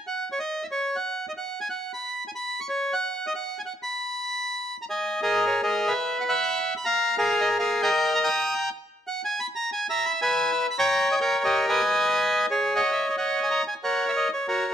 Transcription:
\new Staff \with { instrumentName = "Bandoneon" } { \time 3/4 \key b \major \tempo 4 = 183 << { fis''8. cis''16 dis''8. e''16 cis''8. fis''16~ | fis''8. dis''16 fis''8. gis''16 fis''8. b''16~ | b''8. gis''16 b''8. cis'''16 cis''8. fis''16~ | fis''8. dis''16 fis''8. gis''16 fis''8 b''8~ |
b''2~ b''8 ais''16 gis''16~ | \key gis \minor gis''8. dis''8. cis''8 dis''8. e''16~ | e''8. fis''16 b''4 r8 b''16 ais''16~ | ais''8. eis''8. dis''8 eis''8. g''16~ |
g''8. ais''16 dis'''4 r4 | r8 fis''8 gis''8 b''8 ais''8 gis''8 | ais''8 b''8 gis''4 r8 b''16 ais''16~ | ais''8. dis''16 g''8. dis''8. gis''8~ |
gis''2 cis''8. fis''16~ | \key cis \dorian fis''16 e''8 dis''16 fis''8. gis''16 ais''8 gis''8 | fis''8. e''16 dis''8 cis''8 cis''8. r16 | } \\ { r2. | r2. | r2. | r2. |
r2 r8. dis''16~ | dis''8. <gis' ais'>4~ <gis' ais'>16 <gis' ais'>8. b'16~ | b'4 <e'' fis''>4. r16 eis''16~ | eis''8. <gis' ais'>4~ <gis' ais'>16 <gis' ais'>8. <ais' dis''>16~ |
<ais' dis''>4 <g'' ais''>4. r8 | r2. | e''4 <b' e''>4. r16 <cis'' g''>16~ | <cis'' g''>4 <ais' cis''>8. <g' ais'>8. <b' dis''>8~ |
<b' dis''>2 gis'8. <cis'' dis''>16~ | <cis'' dis''>4 <cis'' dis''>4. r8 | <ais' cis''>4. r8 <fis' ais'>4 | } >> }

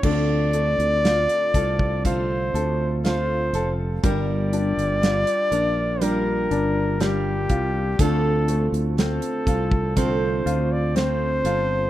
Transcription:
<<
  \new Staff \with { instrumentName = "Flugelhorn" } { \time 4/4 \key d \minor \tempo 4 = 61 d''2 c''4 c''8. r16 | d''2 bes'4 g'4 | a'8. r16 a'4 c''8. d''16 c''4 | }
  \new Staff \with { instrumentName = "Steel-string acoustic guitar" } { \time 4/4 \key d \minor <d a c' f' a'>4 <a c' f' a'>8 <c' f' a'>8 <d a c' f' a'>4 <a c' f' a'>8 <c' f' a'>8 | <g d' f' bes'>4 <g d' f' bes'>8 <d' f' bes'>8 <g d' f' bes'>4 <g d' f' bes'>4 | <d a c' f' a'>4 <a c' f' a'>8 <c' f' a'>8 <d a c' f' a'>4 <a c' f' a'>8 <c' f' a'>8 | }
  \new Staff \with { instrumentName = "Grand piano" } { \time 4/4 \key d \minor d8 a8 f'8 a'8 f'8 a'8 f'8 a'8 | g8 d'8 f'8 d'8 g8 d'8 g8 f'8 | d8 a8 c'8 f'8 c'8 f'8 c'8 f'8 | }
  \new Staff \with { instrumentName = "Fretless electric bass" } { \clef bass \time 4/4 \key d \minor d,8. d,8 r16 c,4 d,4 f,,8 | g,,8. g,,8 r16 bes,,4 g,,4 c,8 | d,8. d,8 r16 c,4 d,4 g,,8 | }
  \new DrumStaff \with { instrumentName = "Drums" } \drummode { \time 4/4 <cymc bd>8 hh16 hh16 <hh sn>16 hh16 <hh bd>16 bd16 <hh bd>8 hh8 <hh sn>8 hh8 | <hh bd>8 hh16 hh16 <hh sn>16 hh16 hh8 hh8 hh8 <hh sn>8 <hh bd>8 | <hh bd>8 hh16 hh16 <hh sn>16 hh16 <hh bd>16 bd16 <hh bd>8 hh8 <hh sn>8 hh8 | }
>>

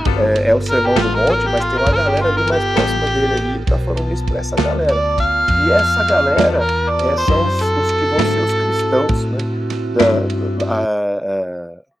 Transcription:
<<
  \new Staff \with { instrumentName = "Harmonica" } { \time 12/8 \key g \mixolydian \tempo 4. = 66 r4 bes'16 g'16 f'16 bes'16 bes'16 g'16 f'16 bes'16 bes'16 g'16 f'16 bes'16 g'2 | r2 d''8 f''2~ f''16 bes'8 d''8 c''16~ | c''8 a'2. r2 r8 | }
  \new Staff \with { instrumentName = "Tonewheel organ" } { \time 12/8 \key g \mixolydian <c' fis' bes'>8 <b f' a'>1~ <b f' a'>4. | <fis' bes' c''>8 <b f' a''>1~ <b f' a''>4. | <c' e' fis'>1. | }
  \new Staff \with { instrumentName = "Clean electric guitar" } { \time 12/8 \key g \mixolydian <g b f' a'>8 r4 <g b f' a'>8 r2 r8 <g b f' a'>8 r4 | r4. <g b f' a'>8 r2 r8 <g b f' a'>8 r4 | <d fis c' e'>8 r4 <d fis c' e'>8 r2 r8 <d fis c' e'>8 r4 | }
  \new Staff \with { instrumentName = "Fingered electric bass" } { \clef bass \time 12/8 \key g \mixolydian g,,4. a,,4. g,,4. a,,4. | b,,4. d,4. f,4. e,4. | fis,4. aes,4. a,4. g,4. | }
  \new DrumStaff \with { instrumentName = "Drums" } \drummode { \time 12/8 <bd cymr>8 cymr8 cymr8 <cymr sn>8 cymr8 cymr8 <bd cymr>8 cymr8 cymr8 <cymr sn>8 cymr8 cymr8 | <bd cymr>8 cymr8 <bd cymr>8 <cymr sn>8 cymr8 <bd cymr>8 <bd cymr>8 cymr8 cymr8 <cymr sn>8 cymr8 cymr8 | <bd cymr>8 cymr8 cymr8 <cymr sn>8 cymr8 cymr8 <bd cymr>8 cymr8 <cymr sn>8 <cymr sn>8 cymr8 cymr8 | }
>>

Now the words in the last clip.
É, é, o sermão do monte, mas tem uma galera ali mais próxima dele ali, ele está falando isso para essa galera. E essa galera é, são os, os, que vão ser os cristãos, né? Da, a, a,